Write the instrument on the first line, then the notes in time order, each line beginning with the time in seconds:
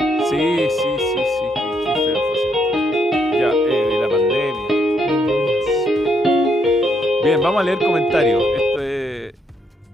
clean electric guitar
0.00 D#4 F#4
0.19 F4 G#4
0.38 D#4 A#4
0.58 G#4 C5
0.78 G#4 C5
0.98 F#4 A#4
1.17 G#4 C5
1.56 D#4 G#4
1.86 F4 G#4
1.95 D#4 A#4
2.15 G#4 C5
2.34 G#4 C5
2.54 F#4 A#4
2.73 D#4 G#4
2.92 F4 G#4
3.12 D#4 F#4
3.32 F4 G#4
3.51 D#4 A#4
3.71 G#4 C5
3.90 G#4 C5
4.10 F#4 A#4
4.30 G#4 C5
4.70 D#4 G#4
4.98 F4 G#4
5.08 D#4 A#4
5.28 G#4 C5
5.47 G#4 C5
5.66 F#4 A#4
5.86 D#4 G#4
6.05 F4 G#4
6.25 C#4 F4
6.45 F4 G#4
6.64 F4 A#4
6.83 G#4 C5
7.02 G#4 C5
7.23 F#4 A#4
7.42 G#4 C5
7.80 F4 G#4
8.10 F4 G#4
8.20 F4 A#4
8.40 G#4 C5
8.58 G#4 C5